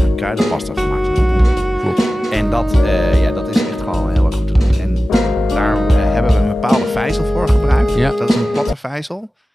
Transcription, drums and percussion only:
0.37 snare, closed hi-hat
0.78 closed hi-hat
1.16 kick, closed hi-hat
1.40 kick, snare
1.57 closed hi-hat
1.97 snare, closed hi-hat
2.23 snare
2.34 closed hi-hat
2.74 kick, closed hi-hat
3.13 kick, closed hi-hat
3.53 snare, closed hi-hat
3.93 closed hi-hat
4.16 kick, closed hi-hat
4.31 closed hi-hat
4.55 kick
4.59 snare
4.70 kick, closed hi-hat
4.96 closed hi-hat
5.12 snare, closed hi-hat
5.49 closed hi-hat
5.75 closed hi-hat
5.90 kick, closed hi-hat
6.29 kick, closed hi-hat
6.69 snare, closed hi-hat
7.09 closed hi-hat
7.47 kick, closed hi-hat
7.71 kick
7.88 closed hi-hat
8.11 closed hi-hat
8.28 snare, closed hi-hat
8.54 snare
8.65 closed hi-hat

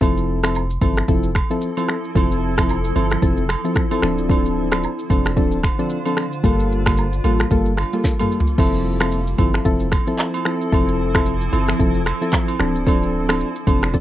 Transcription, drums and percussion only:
0.01 kick, high agogo, shaker
0.17 shaker
0.43 finger snap, cross-stick, high agogo, shaker
0.55 low woodblock, shaker
0.70 shaker
0.81 kick, high agogo, shaker
0.96 finger snap, cross-stick, shaker
1.08 kick, shaker
1.23 shaker
1.35 finger snap, kick, cross-stick, high agogo
1.50 shaker
1.61 shaker
1.77 high agogo, shaker
1.88 finger snap, cross-stick
2.04 shaker
2.15 kick, high agogo, shaker
2.31 shaker
2.57 finger snap, kick, cross-stick, high agogo, shaker
2.69 low woodblock, shaker
2.84 shaker
2.95 high agogo, shaker
3.11 finger snap, cross-stick, shaker
3.22 kick, shaker
3.37 shaker
3.49 finger snap, cross-stick, high agogo
3.65 shaker
3.75 finger snap, kick, cross-stick, shaker
3.91 high agogo, shaker
4.02 finger snap, cross-stick
4.18 shaker
4.30 kick, high agogo, shaker
4.46 shaker
4.72 finger snap, cross-stick, high agogo, shaker
4.83 low woodblock, shaker
4.99 shaker
5.10 kick, high agogo, shaker
5.25 finger snap, cross-stick, shaker
5.37 kick, shaker
5.51 shaker
5.63 finger snap, kick, cross-stick, high agogo
5.79 shaker
5.89 shaker
6.05 high agogo, shaker
6.17 finger snap, cross-stick
6.33 shaker
6.44 kick, high agogo, shaker
6.60 shaker
6.72 shaker
6.86 finger snap, kick, cross-stick, high agogo, shaker
6.97 low woodblock, shaker
7.13 shaker
7.24 high agogo, shaker
7.39 finger snap, cross-stick, shaker
7.51 kick, shaker
7.66 shaker
7.77 finger snap, cross-stick, high agogo
7.93 shaker
8.04 kick, snare, shaker
8.20 mid tom, high agogo, shaker
8.32 shaker
8.40 floor tom
8.47 shaker
8.58 kick, crash, high agogo, shaker
8.74 shaker
9.00 finger snap, cross-stick, high agogo, shaker
9.12 shaker
9.27 shaker
9.38 kick, high agogo, shaker
9.53 finger snap, cross-stick, shaker
9.65 kick, shaker
9.80 shaker
9.92 finger snap, kick, cross-stick, high agogo
10.07 shaker
10.18 clap, low woodblock, shaker
10.34 high agogo, shaker
10.45 finger snap, cross-stick
10.61 shaker
10.72 kick, high agogo, shaker
10.88 shaker
11.14 finger snap, kick, cross-stick, high agogo, shaker
11.26 shaker
11.41 shaker
11.52 high agogo, shaker
11.68 finger snap, cross-stick, shaker
11.79 kick, shaker
11.94 shaker
12.06 finger snap, cross-stick, high agogo
12.22 shaker
12.32 finger snap, kick, cross-stick, clap, low woodblock, shaker
12.48 high agogo, shaker
12.60 finger snap, cross-stick
12.76 shaker
12.87 kick, high agogo, shaker
13.03 shaker
13.29 finger snap, cross-stick, high agogo, shaker
13.40 shaker
13.56 shaker
13.67 kick, high agogo, shaker
13.82 finger snap, cross-stick, shaker
13.94 kick, shaker

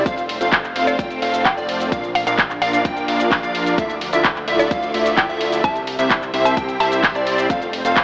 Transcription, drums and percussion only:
0.06 kick, closed hi-hat, ride, cabasa
0.18 closed hi-hat, cabasa
0.29 open hi-hat, ride
0.41 closed hi-hat, cabasa
0.52 kick, clap, closed hi-hat, ride, cabasa
0.64 clap, cabasa
0.76 open hi-hat, ride
0.87 closed hi-hat, cabasa
0.99 kick, closed hi-hat, ride, cabasa
1.11 closed hi-hat, cabasa
1.22 open hi-hat, ride
1.34 closed hi-hat, cabasa
1.45 kick, clap, closed hi-hat, ride, cabasa
1.58 cabasa
1.69 open hi-hat, ride
1.80 closed hi-hat, cabasa
1.92 kick, closed hi-hat, ride, cabasa
2.04 closed hi-hat, cabasa
2.15 open hi-hat, ride
2.27 closed hi-hat, cabasa
2.38 kick, clap, closed hi-hat, ride, cabasa
2.50 clap, cabasa
2.62 open hi-hat, ride
2.73 closed hi-hat, cabasa
2.85 kick, closed hi-hat, ride, cabasa
2.97 closed hi-hat, cabasa
3.08 open hi-hat, ride
3.20 closed hi-hat, cabasa
3.31 kick, clap, open hi-hat, ride, cabasa
3.43 closed hi-hat, cabasa
3.55 open hi-hat, ride
3.66 closed hi-hat, cabasa
3.78 kick, closed hi-hat, ride, cabasa
3.90 closed hi-hat, cabasa
4.01 open hi-hat, ride
4.13 closed hi-hat, cabasa
4.24 kick, clap, closed hi-hat, ride, cabasa
4.36 clap, cabasa
4.48 open hi-hat, ride
4.59 closed hi-hat, cabasa
4.71 kick, closed hi-hat, ride, cabasa
4.83 closed hi-hat, cabasa
4.94 open hi-hat, ride
5.06 closed hi-hat, cabasa
5.17 kick, clap, closed hi-hat, ride, cabasa
5.30 cabasa
5.41 open hi-hat, ride
5.52 closed hi-hat, cabasa
5.64 kick, closed hi-hat, ride, cabasa
5.76 closed hi-hat, cabasa
5.87 open hi-hat, ride
5.99 closed hi-hat, cabasa
6.10 kick, clap, closed hi-hat, ride, cabasa
6.22 clap, cabasa
6.34 open hi-hat, ride
6.45 closed hi-hat, cabasa
6.57 kick, closed hi-hat, ride, cabasa
6.69 closed hi-hat, cabasa
6.80 open hi-hat, ride
6.92 closed hi-hat, cabasa
7.03 kick, clap, open hi-hat, ride, cabasa
7.15 closed hi-hat, cabasa
7.27 open hi-hat, ride
7.38 closed hi-hat, cabasa
7.50 kick, closed hi-hat, ride, cabasa
7.62 closed hi-hat, cabasa
7.73 open hi-hat, ride
7.85 closed hi-hat, cabasa
7.96 kick, clap, closed hi-hat, ride, cabasa

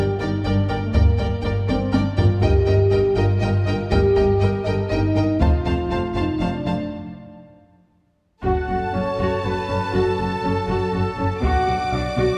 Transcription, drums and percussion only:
0.95 taiko
1.69 taiko high
1.94 taiko high
2.18 taiko low
2.43 taiko
3.92 taiko
5.41 taiko
8.44 taiko
9.19 taiko
11.44 taiko

